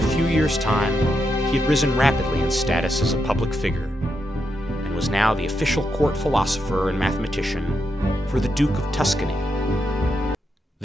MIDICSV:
0, 0, Header, 1, 12, 480
1, 0, Start_track
1, 0, Key_signature, 1, "minor"
1, 0, Tempo, 666667
1, 15, Time_signature, 6, 3, 24, 8
1, 7451, End_track
2, 0, Start_track
2, 0, Title_t, "Violin section"
2, 0, Program_c, 0, 48
2, 10, Note_on_c, 0, 76, 87
2, 718, Note_off_c, 0, 76, 0
2, 732, Note_on_c, 0, 79, 77
2, 1444, Note_off_c, 0, 79, 0
2, 1452, Note_on_c, 0, 79, 70
2, 2159, Note_off_c, 0, 79, 0
2, 2890, Note_on_c, 0, 79, 40
2, 5744, Note_off_c, 0, 79, 0
2, 5774, Note_on_c, 0, 81, 54
2, 7451, Note_off_c, 0, 81, 0
2, 7451, End_track
3, 0, Start_track
3, 0, Title_t, "Violin section"
3, 0, Program_c, 1, 48
3, 8, Note_on_c, 1, 67, 73
3, 9, Note_on_c, 1, 72, 80
3, 2719, Note_off_c, 1, 67, 0
3, 2719, Note_off_c, 1, 72, 0
3, 2893, Note_on_c, 1, 71, 43
3, 5745, Note_off_c, 1, 71, 0
3, 5776, Note_on_c, 1, 71, 60
3, 7451, Note_off_c, 1, 71, 0
3, 7451, End_track
4, 0, Start_track
4, 0, Title_t, "Analog synth pad"
4, 0, Program_c, 2, 89
4, 6, Note_on_c, 2, 60, 75
4, 7, Note_on_c, 2, 72, 78
4, 9, Note_on_c, 2, 55, 75
4, 11, Note_on_c, 2, 67, 76
4, 2862, Note_off_c, 2, 60, 0
4, 2863, Note_off_c, 2, 72, 0
4, 2889, Note_off_c, 2, 67, 0
4, 2891, Note_off_c, 2, 55, 0
4, 2893, Note_on_c, 2, 71, 53
4, 2894, Note_on_c, 2, 62, 54
4, 2897, Note_on_c, 2, 67, 55
4, 2899, Note_on_c, 2, 55, 55
4, 5745, Note_off_c, 2, 71, 0
4, 5746, Note_off_c, 2, 62, 0
4, 5748, Note_off_c, 2, 55, 0
4, 5748, Note_off_c, 2, 67, 0
4, 5770, Note_on_c, 2, 62, 62
4, 5771, Note_on_c, 2, 57, 64
4, 5773, Note_on_c, 2, 67, 62
4, 5773, Note_on_c, 2, 71, 58
4, 7451, Note_off_c, 2, 57, 0
4, 7451, Note_off_c, 2, 62, 0
4, 7451, Note_off_c, 2, 67, 0
4, 7451, Note_off_c, 2, 71, 0
4, 7451, End_track
5, 0, Start_track
5, 0, Title_t, "French horn section"
5, 0, Program_c, 3, 60
5, 8, Note_on_c, 3, 60, 58
5, 9, Note_on_c, 3, 67, 66
5, 2633, Note_off_c, 3, 60, 0
5, 2633, Note_off_c, 3, 67, 0
5, 2900, Note_on_c, 3, 62, 37
5, 2902, Note_on_c, 3, 67, 34
5, 5749, Note_off_c, 3, 62, 0
5, 5750, Note_off_c, 3, 67, 0
5, 5777, Note_on_c, 3, 59, 58
5, 5780, Note_on_c, 3, 69, 53
5, 7451, Note_off_c, 3, 59, 0
5, 7451, Note_off_c, 3, 69, 0
5, 7451, End_track
6, 0, Start_track
6, 0, Title_t, "Viola section"
6, 0, Program_c, 4, 48
6, 7, Note_on_c, 4, 55, 63
6, 8, Note_on_c, 4, 60, 72
6, 234, Note_off_c, 4, 55, 0
6, 235, Note_off_c, 4, 60, 0
6, 250, Note_on_c, 4, 60, 46
6, 252, Note_off_c, 4, 60, 0
6, 252, Note_on_c, 4, 60, 45
6, 310, Note_off_c, 4, 60, 0
6, 487, Note_on_c, 4, 64, 47
6, 488, Note_on_c, 4, 60, 54
6, 544, Note_off_c, 4, 64, 0
6, 546, Note_off_c, 4, 60, 0
6, 727, Note_on_c, 4, 55, 58
6, 728, Note_on_c, 4, 60, 67
6, 954, Note_off_c, 4, 55, 0
6, 955, Note_off_c, 4, 60, 0
6, 1451, Note_on_c, 4, 55, 57
6, 1451, Note_on_c, 4, 60, 55
6, 1676, Note_off_c, 4, 55, 0
6, 1676, Note_off_c, 4, 60, 0
6, 1690, Note_on_c, 4, 60, 35
6, 1748, Note_off_c, 4, 60, 0
6, 1927, Note_on_c, 4, 64, 36
6, 1928, Note_on_c, 4, 60, 45
6, 1984, Note_off_c, 4, 64, 0
6, 1986, Note_off_c, 4, 60, 0
6, 2169, Note_on_c, 4, 60, 51
6, 2171, Note_on_c, 4, 55, 55
6, 2395, Note_off_c, 4, 60, 0
6, 2396, Note_off_c, 4, 55, 0
6, 2889, Note_on_c, 4, 62, 35
6, 3115, Note_off_c, 4, 62, 0
6, 3133, Note_on_c, 4, 59, 31
6, 3190, Note_off_c, 4, 59, 0
6, 3371, Note_on_c, 4, 55, 32
6, 3429, Note_off_c, 4, 55, 0
6, 3613, Note_on_c, 4, 62, 43
6, 3837, Note_off_c, 4, 62, 0
6, 4088, Note_on_c, 4, 55, 37
6, 4146, Note_off_c, 4, 55, 0
6, 4331, Note_on_c, 4, 62, 49
6, 4556, Note_off_c, 4, 62, 0
6, 4568, Note_on_c, 4, 59, 31
6, 4625, Note_off_c, 4, 59, 0
6, 4810, Note_on_c, 4, 55, 36
6, 4867, Note_off_c, 4, 55, 0
6, 5049, Note_on_c, 4, 62, 56
6, 5275, Note_off_c, 4, 62, 0
6, 5530, Note_on_c, 4, 55, 49
6, 5588, Note_off_c, 4, 55, 0
6, 5775, Note_on_c, 4, 62, 67
6, 5998, Note_off_c, 4, 62, 0
6, 6011, Note_on_c, 4, 59, 38
6, 6068, Note_off_c, 4, 59, 0
6, 6255, Note_on_c, 4, 57, 42
6, 6312, Note_off_c, 4, 57, 0
6, 6497, Note_on_c, 4, 62, 61
6, 6719, Note_off_c, 4, 62, 0
6, 6973, Note_on_c, 4, 57, 48
6, 7031, Note_off_c, 4, 57, 0
6, 7212, Note_on_c, 4, 62, 47
6, 7437, Note_off_c, 4, 62, 0
6, 7451, End_track
7, 0, Start_track
7, 0, Title_t, "Synth arpeggio sound"
7, 0, Program_c, 5, 84
7, 12, Note_on_c, 5, 48, 82
7, 157, Note_off_c, 5, 48, 0
7, 254, Note_on_c, 5, 60, 61
7, 398, Note_off_c, 5, 60, 0
7, 494, Note_on_c, 5, 55, 72
7, 639, Note_off_c, 5, 55, 0
7, 735, Note_on_c, 5, 48, 96
7, 879, Note_off_c, 5, 48, 0
7, 1457, Note_on_c, 5, 48, 85
7, 1600, Note_off_c, 5, 48, 0
7, 1697, Note_on_c, 5, 60, 61
7, 1841, Note_off_c, 5, 60, 0
7, 1937, Note_on_c, 5, 55, 64
7, 2080, Note_off_c, 5, 55, 0
7, 2174, Note_on_c, 5, 48, 82
7, 2318, Note_off_c, 5, 48, 0
7, 2896, Note_on_c, 5, 52, 65
7, 3040, Note_off_c, 5, 52, 0
7, 3137, Note_on_c, 5, 62, 51
7, 3280, Note_off_c, 5, 62, 0
7, 3374, Note_on_c, 5, 59, 50
7, 3518, Note_off_c, 5, 59, 0
7, 3617, Note_on_c, 5, 52, 69
7, 3761, Note_off_c, 5, 52, 0
7, 4097, Note_on_c, 5, 59, 51
7, 4241, Note_off_c, 5, 59, 0
7, 4336, Note_on_c, 5, 52, 70
7, 4480, Note_off_c, 5, 52, 0
7, 4574, Note_on_c, 5, 62, 50
7, 4718, Note_off_c, 5, 62, 0
7, 4817, Note_on_c, 5, 59, 51
7, 4961, Note_off_c, 5, 59, 0
7, 5054, Note_on_c, 5, 52, 69
7, 5198, Note_off_c, 5, 52, 0
7, 5534, Note_on_c, 5, 59, 52
7, 5678, Note_off_c, 5, 59, 0
7, 5774, Note_on_c, 5, 55, 70
7, 5919, Note_off_c, 5, 55, 0
7, 6015, Note_on_c, 5, 67, 58
7, 6159, Note_off_c, 5, 67, 0
7, 6253, Note_on_c, 5, 62, 55
7, 6398, Note_off_c, 5, 62, 0
7, 6491, Note_on_c, 5, 55, 77
7, 6636, Note_off_c, 5, 55, 0
7, 6971, Note_on_c, 5, 62, 55
7, 7117, Note_off_c, 5, 62, 0
7, 7211, Note_on_c, 5, 55, 72
7, 7356, Note_off_c, 5, 55, 0
7, 7451, End_track
8, 0, Start_track
8, 0, Title_t, "Cello section"
8, 0, Program_c, 6, 48
8, 10, Note_on_c, 6, 40, 72
8, 68, Note_off_c, 6, 40, 0
8, 251, Note_on_c, 6, 40, 48
8, 308, Note_off_c, 6, 40, 0
8, 492, Note_on_c, 6, 40, 49
8, 550, Note_off_c, 6, 40, 0
8, 734, Note_on_c, 6, 40, 71
8, 792, Note_off_c, 6, 40, 0
8, 1452, Note_on_c, 6, 40, 59
8, 1510, Note_off_c, 6, 40, 0
8, 1694, Note_on_c, 6, 40, 43
8, 1751, Note_off_c, 6, 40, 0
8, 1937, Note_on_c, 6, 40, 37
8, 1994, Note_off_c, 6, 40, 0
8, 2176, Note_on_c, 6, 40, 60
8, 2233, Note_off_c, 6, 40, 0
8, 2895, Note_on_c, 6, 40, 44
8, 2953, Note_off_c, 6, 40, 0
8, 3134, Note_on_c, 6, 40, 30
8, 3191, Note_off_c, 6, 40, 0
8, 3373, Note_on_c, 6, 40, 28
8, 3431, Note_off_c, 6, 40, 0
8, 3614, Note_on_c, 6, 40, 48
8, 3672, Note_off_c, 6, 40, 0
8, 4094, Note_on_c, 6, 40, 37
8, 4152, Note_off_c, 6, 40, 0
8, 4333, Note_on_c, 6, 40, 42
8, 4390, Note_off_c, 6, 40, 0
8, 4572, Note_on_c, 6, 40, 33
8, 4630, Note_off_c, 6, 40, 0
8, 4814, Note_on_c, 6, 40, 32
8, 4872, Note_off_c, 6, 40, 0
8, 5052, Note_on_c, 6, 40, 60
8, 5109, Note_off_c, 6, 40, 0
8, 5532, Note_on_c, 6, 40, 48
8, 5589, Note_off_c, 6, 40, 0
8, 5773, Note_on_c, 6, 43, 60
8, 5831, Note_off_c, 6, 43, 0
8, 6012, Note_on_c, 6, 43, 45
8, 6070, Note_off_c, 6, 43, 0
8, 6251, Note_on_c, 6, 43, 47
8, 6309, Note_off_c, 6, 43, 0
8, 6491, Note_on_c, 6, 43, 63
8, 6548, Note_off_c, 6, 43, 0
8, 6973, Note_on_c, 6, 43, 44
8, 7030, Note_off_c, 6, 43, 0
8, 7210, Note_on_c, 6, 43, 48
8, 7268, Note_off_c, 6, 43, 0
8, 7451, End_track
9, 0, Start_track
9, 0, Title_t, "Double bass section"
9, 0, Program_c, 7, 48
9, 13, Note_on_c, 7, 28, 72
9, 71, Note_off_c, 7, 28, 0
9, 255, Note_on_c, 7, 28, 58
9, 313, Note_off_c, 7, 28, 0
9, 493, Note_on_c, 7, 28, 53
9, 551, Note_off_c, 7, 28, 0
9, 735, Note_on_c, 7, 28, 68
9, 792, Note_off_c, 7, 28, 0
9, 1451, Note_on_c, 7, 28, 60
9, 1508, Note_off_c, 7, 28, 0
9, 1691, Note_on_c, 7, 28, 45
9, 1749, Note_off_c, 7, 28, 0
9, 1931, Note_on_c, 7, 28, 42
9, 1989, Note_off_c, 7, 28, 0
9, 2172, Note_on_c, 7, 28, 50
9, 2229, Note_off_c, 7, 28, 0
9, 2896, Note_on_c, 7, 28, 38
9, 2954, Note_off_c, 7, 28, 0
9, 3135, Note_on_c, 7, 28, 36
9, 3193, Note_off_c, 7, 28, 0
9, 3376, Note_on_c, 7, 28, 30
9, 3433, Note_off_c, 7, 28, 0
9, 3619, Note_on_c, 7, 28, 44
9, 3676, Note_off_c, 7, 28, 0
9, 4096, Note_on_c, 7, 28, 36
9, 4154, Note_off_c, 7, 28, 0
9, 4336, Note_on_c, 7, 28, 46
9, 4393, Note_off_c, 7, 28, 0
9, 4577, Note_on_c, 7, 28, 39
9, 4634, Note_off_c, 7, 28, 0
9, 4816, Note_on_c, 7, 28, 38
9, 4874, Note_off_c, 7, 28, 0
9, 5055, Note_on_c, 7, 28, 50
9, 5112, Note_off_c, 7, 28, 0
9, 5533, Note_on_c, 7, 28, 41
9, 5590, Note_off_c, 7, 28, 0
9, 5776, Note_on_c, 7, 31, 57
9, 5834, Note_off_c, 7, 31, 0
9, 6014, Note_on_c, 7, 31, 53
9, 6072, Note_off_c, 7, 31, 0
9, 6253, Note_on_c, 7, 31, 45
9, 6311, Note_off_c, 7, 31, 0
9, 6492, Note_on_c, 7, 31, 63
9, 6550, Note_off_c, 7, 31, 0
9, 6975, Note_on_c, 7, 31, 41
9, 7033, Note_off_c, 7, 31, 0
9, 7215, Note_on_c, 7, 31, 53
9, 7273, Note_off_c, 7, 31, 0
9, 7451, End_track
10, 0, Start_track
10, 0, Title_t, "Sub bass"
10, 0, Program_c, 8, 38
10, 11, Note_on_c, 8, 28, 65
10, 2887, Note_off_c, 8, 28, 0
10, 2891, Note_on_c, 8, 28, 48
10, 5775, Note_on_c, 8, 31, 60
10, 5786, Note_off_c, 8, 28, 0
10, 7451, Note_off_c, 8, 31, 0
10, 7451, End_track
11, 0, Start_track
11, 0, Title_t, "Swell"
11, 0, Program_c, 10, 103
11, 7213, Note_on_c, 10, 60, 39
11, 7451, Note_off_c, 10, 60, 0
11, 7451, End_track
12, 0, Start_track
12, 0, Title_t, "Taiko and cinematic ensemble drums"
12, 13, Note_on_c, 9, 41, 91
12, 85, Note_off_c, 9, 41, 0
12, 1455, Note_on_c, 9, 41, 89
12, 1527, Note_off_c, 9, 41, 0
12, 2177, Note_on_c, 9, 45, 70
12, 2249, Note_off_c, 9, 45, 0
12, 2415, Note_on_c, 9, 45, 77
12, 2487, Note_off_c, 9, 45, 0
12, 2655, Note_on_c, 9, 43, 82
12, 2727, Note_off_c, 9, 43, 0
12, 2896, Note_on_c, 9, 41, 42
12, 2968, Note_off_c, 9, 41, 0
12, 5777, Note_on_c, 9, 41, 55
12, 5849, Note_off_c, 9, 41, 0
12, 7215, Note_on_c, 9, 41, 70
12, 7287, Note_off_c, 9, 41, 0
12, 7451, End_track
0, 0, End_of_file